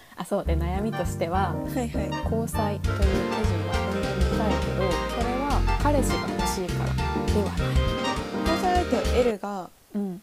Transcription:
0.45 upright bass D2, hollow-body jazz guitar D3 G3 A#3 F4
0.74 upright bass A2, hollow-body jazz guitar D3 G3 A#3 F4
0.93 trumpet section F4 A#4 D5 G5
1.04 upright bass G2, hollow-body jazz guitar D3 G3 A#3 F4
1.33 upright bass F2, hollow-body jazz guitar D3 G3 A#3 F4, trumpet section F4 A#4 D5 G5
1.53 grand piano C4 D#4 A#4 D5
1.64 upright bass D2, hollow-body jazz guitar D3 G3 A#3 D#4
1.94 upright bass D#2, hollow-body jazz guitar D3 G3 A#3 D#4, grand piano C4 D#4 A#4 D5
2.12 trumpet section D#4 C5 D5 A#5
2.23 upright bass F2, hollow-body jazz guitar D3 G3 A#3 D#4
2.53 upright bass F#2, hollow-body jazz guitar D3 G3 A#3 D#4, trumpet section D#4 C5 D5 A5
2.83 upright bass G2, saxophone section F3 A3 D4 A#4, hollow-body jazz guitar G3 A#3 F4 A4, kick, ride
3.02 saxophone section A#3 F4 A4 C5, kick, ride
3.12 upright bass A2, grand piano G3 A#3 D4 F4 A4, hollow-body jazz guitar G3 A#3 F4 A4, hi-hat pedal
3.30 saxophone section A#3 F4 A4 D5, trumpet section G4 A#4 F5 A5, ride
3.42 upright bass G2, saxophone section F3 A#3 D4 A4, hollow-body jazz guitar G3 A#3 F4 A4, kick, ride
3.63 saxophone section A#3 F4 A4 C5
3.72 upright bass F2, hollow-body jazz guitar G3 A#3 F4 A4, trumpet section G4 A#4 F5 G5, kick, hi-hat pedal, ride
3.91 saxophone section G3 C4 D#4 A#4, ride
4.02 upright bass C2, hollow-body jazz guitar C3 G3 A#3 D#4, kick, snare, ride
4.20 saxophone section G3 C4 D#4 A4, kick, ride
4.31 upright bass D2, hollow-body jazz guitar C3 G3 A#3 D#4, grand piano G3 A#3 C4 D#4 A#4, kick, hi-hat pedal
4.49 saxophone section G3 C4 D#4 A#4, trumpet section G4 C5 D#5 A#5, snare
4.61 upright bass C2, hollow-body jazz guitar C3 G3 A#3 D#4, kick, ride
4.79 saxophone section A#3 D#4 G4 C5
4.90 upright bass A#1, hollow-body jazz guitar C3 G3 A#3 D#4, trumpet section G4 C5 D#5 A#5, kick, hi-hat pedal, ride
5.09 saxophone section C4 G4 A#4 D#5, ride
5.20 upright bass G1, hollow-body jazz guitar G3 A#3 F4 A4, saxophone section A#3 F4 A4 D5, kick, ride
5.50 upright bass F1, hollow-body jazz guitar G3 A#3 F4 A4, kick, hi-hat pedal, ride
5.67 trumpet section G4 A#4 F5 A5, ride
5.79 upright bass G1, hollow-body jazz guitar G3 A#3 F4 A4, kick, ride
5.98 grand piano G3 A#3 D4 F4 A4
6.09 upright bass A1, hollow-body jazz guitar G3 A#3 F4 A4, trumpet section G4 A#4 F5 C6, kick, hi-hat pedal, ride
6.27 grand piano G3 A#3 D4 F4 A4, ride
6.38 upright bass A#1, hollow-body jazz guitar G3 A#3 F4 A4, trumpet section G4 A#4 F5 A5, kick, ride
6.56 muted upright bass stroke
6.67 upright bass C2, hollow-body jazz guitar G3 A#3 F4 A4, kick, hi-hat pedal, ride
6.86 ride
6.96 upright bass D2, hollow-body jazz guitar G3 A#3 F4 A4, trumpet section G4 A#4 F5 A5, kick, ride
7.15 grand piano G3 A#3 D4 F4 A4
7.27 upright bass F2, hollow-body jazz guitar G3 A#3 F4 A4, kick, hi-hat pedal, ride
7.46 ride
7.57 hollow-body jazz guitar C3 G3 A#3 D#4, upright bass C3, saxophone section G3 C4 D#4 A#4, kick, ride
7.75 saxophone section A#3 D#4 G4 C5, kick, ride
7.86 upright bass A2, hollow-body jazz guitar C3 G3 A#3 D#4, hi-hat pedal
7.97 snare
8.03 saxophone section A#3 D#4 G4 D5, trumpet section G4 C5 D#5 A#5, snare, ride
8.15 upright bass A#2, hollow-body jazz guitar C3 G3 A#3 D#4, saxophone section F3 A#3 D4 A4, kick, ride
8.33 grand piano G3 A#3 C4 D#4 A#4, saxophone section A#3 D#4 G4 C5
8.45 upright bass G2, hollow-body jazz guitar C3 G3 A#3 D#4, trumpet section G4 C5 D#5 F5, kick, hi-hat pedal, ride
8.63 saxophone section G3 C4 D#4 A#4, muted upright bass stroke, ride
8.73 upright bass D#2, hollow-body jazz guitar C3 G3 A#3 D#4, kick, ride
8.92 saxophone section G3 C4 D#4 A4, snare
9.03 upright bass D2, hollow-body jazz guitar C3 G3 A#3 D#4, kick, hi-hat pedal, ride
9.22 saxophone section G3 C4 D#4 A#4, muted upright bass stroke, ride

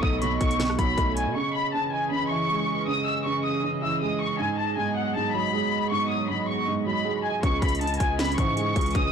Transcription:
Already playing: felt piano B2 F#3 A3, analog synth pad F#3 B3 A4 D#5
0.03 808-style bass B1, violin section D#6, kick
0.22 felt piano B2, violin section B5, synth bell C#6, closed hi-hat
0.41 808-style bass B1, violin section C#6, kick, closed hi-hat
0.51 closed hi-hat
0.59 felt piano B2, snare, closed hi-hat
0.70 cross-stick
0.78 808-style bass B1, felt piano F#3, violin section B5, synth bell B5, kick, closed hi-hat
0.98 808-style bass B1, felt piano A3, kick, closed hi-hat
1.17 violin section G#5, closed hi-hat
1.27 808-style bass B2
1.36 felt piano C#3, analog synth pad E3 C#4 G#4 D#5, violin section C#6
1.54 violin section B5
1.73 felt piano C#3, violin section A5
1.93 violin section G#5
2.11 felt piano C#3, violin section B5
2.30 felt piano E3, violin section C#6
2.50 felt piano G#3
2.87 felt piano C#3, violin section D#6
3.07 violin section E6
3.26 felt piano C#3, violin section C#6
3.44 violin section D#6
3.63 felt piano C#3
3.82 felt piano E3, violin section E6
4.01 felt piano G#3, violin section D#6
4.21 violin section C#6
4.39 felt piano G#2, analog synth pad F#3 B3, violin section G#5
4.58 violin section A5
4.77 felt piano G#2, violin section G#5
4.96 violin section F#5
5.15 felt piano G#2, violin section A5
5.34 felt piano F#3, violin section B5
5.53 felt piano G#3
5.91 felt piano G#2, violin section C#6
6.10 violin section D#6
6.29 felt piano G#2, violin section B5
6.48 violin section C#6
6.67 felt piano G#2
6.86 felt piano F#3, violin section B5
7.05 felt piano G#3
7.24 violin section G#5
7.43 808-style bass C#2, felt piano C#3, analog synth pad E3 C#4 G#4, violin section C#6, kick, closed hi-hat
7.62 808-style bass C#2, violin section B5, kick, closed hi-hat
7.68 closed hi-hat
7.75 closed hi-hat
7.81 felt piano C#3, violin section A5, closed hi-hat
7.87 closed hi-hat
7.94 closed hi-hat
8.00 808-style bass C#2, violin section G#5, kick, closed hi-hat
8.19 felt piano C#3, violin section B5, snare, closed hi-hat
8.25 closed hi-hat
8.32 closed hi-hat
8.38 808-style bass G#2, felt piano E3, violin section C#6, kick, closed hi-hat
8.57 felt piano G#3, closed hi-hat
8.76 808-style bass C#2, kick, closed hi-hat
8.81 closed hi-hat
8.86 closed hi-hat
8.91 closed hi-hat
8.95 808-style bass C#2, felt piano C#3, violin section D#6, kick, closed hi-hat

